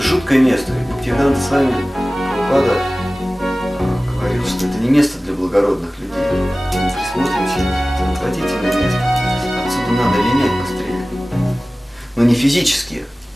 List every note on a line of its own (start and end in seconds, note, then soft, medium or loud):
0.00 0.17 E3 medium
0.00 0.17 G3 medium
0.00 0.17 B3 medium
0.00 1.28 E4 medium
0.00 0.17 E4 medium
0.00 1.29 G4 medium
0.00 1.27 F#5 medium
0.04 0.46 E2 medium
0.04 0.17 F#4 loud
0.44 0.58 G3 medium
0.44 0.59 B3 medium
0.44 0.58 E4 medium
0.44 0.59 F#4 medium
0.65 0.86 B1 medium
0.65 0.79 G3 soft
0.65 0.80 B3 medium
0.65 0.80 E4 soft
0.65 0.80 F#4 medium
0.87 1.08 A#1 medium
0.87 1.01 G3 soft
0.87 1.02 B3 medium
0.87 1.02 E4 medium
0.87 1.02 F#4 medium
1.09 1.29 G1 medium
1.09 1.22 G3 soft
1.09 1.49 A#3 medium
1.09 1.23 B3 soft
1.09 1.50 C#4 medium
1.09 1.23 E4 medium
1.09 1.23 F#4 medium
1.31 1.86 F#2 medium
1.31 1.45 F#2 medium
1.31 1.44 C#3 medium
1.31 1.45 F#3 medium
1.31 1.45 A#3 medium
1.31 1.45 C#4 medium
1.31 3.78 F#4 medium
1.31 1.45 F#4 medium
1.31 5.00 C#5 medium
1.31 3.78 A#5 medium
1.51 1.70 D#4 medium
1.51 1.69 F#4 medium
1.70 1.86 F#3 soft
1.70 1.87 A#3 soft
1.70 1.81 C#4 medium
1.70 1.81 F#4 medium
1.75 1.87 C#4 soft
1.75 1.87 F#4 medium
1.94 2.07 F#3 soft
1.94 2.07 A#3 soft
1.94 2.08 C#4 medium
1.94 2.15 E4 medium
1.94 2.08 F#4 medium
1.94 2.13 G#4 medium
2.11 2.28 F#3 medium
2.11 2.35 F#4 medium
2.11 2.35 A#4 medium
2.15 2.28 A#3 soft
2.15 2.28 C#4 soft
2.15 2.29 F#4 soft
2.32 2.48 F#3 soft
2.32 2.48 A#3 soft
2.32 2.48 C#4 medium
2.32 2.54 E4 medium
2.32 2.48 F#4 soft
2.32 2.54 G#4 medium
2.53 2.69 F#2 medium
2.53 3.11 F#2 medium
2.53 2.69 C#3 medium
2.53 2.69 F#3 medium
2.53 2.69 A#3 medium
2.53 3.15 C#4 medium
2.53 2.69 C#4 medium
2.53 3.14 F#4 medium
2.53 2.69 F#4 medium
2.97 3.11 F#3 medium
2.97 3.11 A#3 medium
2.97 3.11 C#4 medium
2.97 3.11 F#4 medium
3.18 3.31 F#3 medium
3.18 3.31 A#3 medium
3.18 3.31 C#4 soft
3.18 3.32 F#4 medium
3.38 3.52 F#3 soft
3.38 3.52 A#3 medium
3.38 3.52 C#4 medium
3.38 3.53 F#4 medium
3.38 3.68 A#4 medium
3.38 3.69 C#5 medium
3.59 3.72 F#3 soft
3.59 3.72 A#3 medium
3.59 3.72 C#4 medium
3.59 3.73 F#4 medium
3.79 4.34 B1 medium
3.79 3.92 B2 medium
3.79 3.93 D#3 medium
3.79 3.92 F#3 medium
3.79 3.93 B3 medium
3.79 3.93 C#4 medium
3.79 5.02 D#4 medium
3.79 3.93 F#4 loud
3.79 5.03 B5 medium
4.20 4.33 F#3 medium
4.20 4.34 B3 medium
4.20 4.34 C#4 medium
4.20 4.34 F#4 medium
4.41 4.54 F#3 medium
4.41 4.54 B3 medium
4.41 4.55 C#4 medium
4.41 4.55 F#4 medium
4.60 4.74 F#3 medium
4.60 4.75 B3 medium
4.60 4.75 C#4 medium
4.60 4.75 F#4 medium
6.10 6.56 A#3 medium
6.10 6.50 C#5 medium
6.29 6.86 F#1 medium
6.29 6.44 F#2 medium
6.29 6.43 C#3 medium
6.29 6.44 F#3 medium
6.29 8.78 A#3 medium
6.29 6.44 C#4 medium
6.29 6.44 F#4 medium
6.29 8.79 F#4 medium
6.29 6.44 A#4 medium
6.29 11.28 C#5 medium
6.53 6.73 D#4 medium
6.53 6.71 F#5 medium
6.71 6.86 F#3 medium
6.71 6.86 C#4 medium
6.71 6.94 C#4 medium
6.71 6.86 F#4 medium
6.71 6.86 A#4 medium
6.71 6.93 F#5 medium
6.95 7.14 E4 medium
6.95 7.14 G#5 medium
7.14 7.28 F#3 medium
7.14 7.28 C#4 medium
7.14 7.28 F#4 medium
7.14 7.41 F#4 loud
7.14 7.28 A#4 medium
7.14 7.35 A#5 medium
7.36 7.49 F#3 soft
7.36 7.49 C#4 soft
7.36 7.58 E4 loud
7.36 7.49 F#4 medium
7.36 7.50 A#4 soft
7.36 7.57 G#5 medium
7.55 8.11 C#2 medium
7.55 7.69 F#2 medium
7.55 7.69 C#3 medium
7.55 7.69 F#3 medium
7.55 7.69 C#4 medium
7.55 8.17 C#4 medium
7.55 7.69 F#4 medium
7.55 7.70 A#4 medium
7.55 8.16 F#5 medium
7.98 8.11 F#3 medium
7.98 8.11 C#4 medium
7.98 8.12 F#4 medium
7.98 8.12 A#4 medium
8.19 8.32 F#3 medium
8.19 8.32 C#4 medium
8.19 8.32 F#4 medium
8.19 8.32 A#4 medium
8.40 8.53 F#3 medium
8.40 8.60 A#3 medium
8.40 8.53 C#4 medium
8.40 8.53 F#4 medium
8.40 8.53 A#4 medium
8.40 8.60 D#5 medium
8.60 8.73 F#3 soft
8.60 9.06 B3 medium
8.60 8.73 C#4 medium
8.60 8.73 F#4 soft
8.60 8.74 A#4 medium
8.60 8.99 D#5 loud
8.80 9.35 B1 loud
8.80 8.93 B2 medium
8.80 8.93 D#3 medium
8.80 8.94 F#3 medium
8.80 8.94 B3 medium
8.80 11.30 B3 medium
8.80 8.94 C#4 medium
8.80 11.30 D#4 medium
8.80 8.94 F#4 medium
9.04 9.45 D#4 medium
9.04 9.44 F#5 loud
9.22 9.35 F#3 medium
9.22 9.35 B3 medium
9.22 9.36 C#4 medium
9.22 9.36 F#4 medium
9.42 9.55 F#3 soft
9.42 9.55 B3 medium
9.42 9.55 C#4 soft
9.42 9.55 F#4 medium
9.42 9.63 F#5 loud
9.46 9.68 D#4 medium
9.62 9.75 F#3 medium
9.62 9.76 B3 medium
9.62 9.76 C#4 medium
9.62 9.76 F#4 medium
9.62 9.86 B5 medium
9.66 9.86 F#4 loud
9.84 9.96 F#3 soft
9.84 9.97 B3 soft
9.84 9.97 C#4 medium
9.84 9.97 F#4 soft
9.84 10.86 B5 loud
9.88 10.87 F#4 loud
10.04 10.61 F#2 medium
10.04 10.17 B2 medium
10.04 10.17 D#3 medium
10.04 10.17 F#3 medium
10.04 10.17 B3 medium
10.04 10.17 C#4 medium
10.04 10.17 F#4 medium
10.45 10.59 F#3 medium
10.45 10.59 B3 medium
10.45 10.59 C#4 medium
10.45 10.59 F#4 medium
10.66 10.80 F#3 medium
10.66 10.80 B3 medium
10.66 10.80 C#4 medium
10.66 10.81 F#4 medium
10.86 11.01 F#3 medium
10.86 11.01 B3 medium
10.86 11.02 C#4 medium
10.86 11.02 F#4 medium
11.11 11.23 F#3 soft
11.11 11.24 B3 medium
11.11 11.24 C#4 medium
11.11 11.24 F#4 soft
11.30 11.52 B1 medium
11.30 11.49 B2 medium
11.30 11.49 D#3 medium
11.30 11.50 F#3 medium
11.30 11.52 B3 medium
11.30 11.49 B3 medium
11.30 11.50 C#4 medium
11.30 11.52 D#4 medium
11.30 11.50 F#4 medium
11.30 11.52 C#5 medium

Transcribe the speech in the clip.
жуткое место. И Бхактивиданта с вами Прабхупада а, говорил, что это не место для благородных людей. Мы присмотримся, это отвратительное место. Отсюда надо линять быстрее. Но не физически,